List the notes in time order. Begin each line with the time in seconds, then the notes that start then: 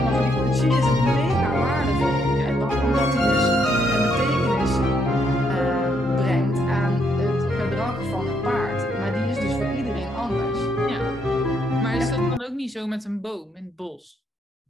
Already playing: C2 C3 G#3 D#4 G4 G#4 C5 G5
0.12 G#3 C4 D#4 G#4 C5 G#5 D#6
0.36 C2 C3 D#4
0.59 C4 D#4 C5 D#6
0.70 C5 C6
0.81 A#1 A#2 A#4 A#5
1.06 G#3 C#4 F4 G#4 C#5 G#5 F6
1.29 F1 F2 F4 G4 G5
1.52 C#4 F4 G#4 C#5 F5 F6
1.78 C#2 C#3
2.00 A#3 C#4 F4 A#4 C#5 A#5 F6
2.24 C#2 C#3 F4
2.47 C#4 F4 C#5 F6
2.69 C#2 C#3 C4 F4 G#4 C5 G#5 F6
2.94 G#3 C4 F4 C#5 C#6
3.17 G#1 G#2 F4 F5 F6
3.42 C4 F4 C5
3.64 A#1 A#2 A#3 A#4 D#5 D#6
3.88 C#4 F4
4.11 F1 F2 F4 C#5 C#6
4.36 C#4 F4 A#4
4.47 A#4 A#5
4.57 C2 C3 G3 E4 G4 G#4 G#5 E6
4.81 C4 E4 G4 G5
5.06 C#2 C#3 G#3 F4 G#4 F5 F6
5.30 G#3 F4 G#4
5.54 C2 C3 G#3 C4 F4 C5
5.80 G#3 F4 G#4
6.03 C2 C3 E3 C4 E6
6.28 G3 E4 G4
6.52 F1 F2 C4 F4 F5 G#5
6.70 C3
6.76 C4 F5 G#5
6.86 F4
6.99 F1 F2 C4 G4 G#4 F5 G#5
7.18 C5
7.24 C4 G#4 F5 G#5
7.47 G1 G2 C4 A#4 E5 C6
7.66 G3
7.72 C4 C5 E5 C6
7.82 E4
7.96 G1 G2 C4 E4 C5 E5 C6
8.12 E4
8.18 C4 G4 E5 C6
8.29 C5
8.43 G#1 G#2 C4 G#4 F5 G#5
8.60 G#3
8.67 C4 C5 F5 G#5
8.76 F4
8.89 G#1 G#2 C4 A#4 C5 F5 G#5
9.08 F4
9.13 C4 C5 F5 G#5
9.24 C5
9.36 C#2 C#3 C#4 C#5 F5 G#5
9.54 C#4
9.60 C#4 D#5 F5 G#5
9.70 F4
9.83 C#2 C#3 C#4 C#5 F5 G#5
10.01 G#4
10.06 C#4 F5 G#5
10.17 C#5
10.29 A#1 A#2 C#4 G4 G5
10.48 A#3
10.53 A#1 A#2 C#4 G5
10.76 A#1 A#2 C#4 G#4 C#5 G5
10.94 G4
10.99 A#1 A#2 C#4 A#4 G5
11.09 C#5
11.22 C2 C3 C4 G4 E5 G5
11.39 C4
11.45 C2 C3 C4 E4 E5 G5
11.56 E4
11.67 C2 C3 C4 E5 G5
11.71 C5
11.87 G4
11.92 C2 C3 C4 E4 E5 G5
12.02 C5
12.17 G#1 G#2 C4 F4 F5 G#5